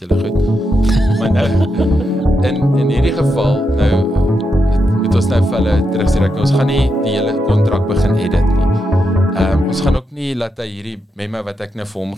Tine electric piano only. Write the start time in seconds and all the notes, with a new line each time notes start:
0.10 F#3 A3 C#4 E4 G#4
1.77 F#3 C#4 D4 E4 A4
2.72 G#3 B3 C#4 E4 G#4
3.91 F#3 A3 C#4 E4 G#4
5.58 F#3 C#4 D4 E4 A4
6.53 G#3 B3 C#4 E4 G#4
7.72 F#3 A3 C#4 E4 G#4
9.39 F#3 C#4 D4 E4 A4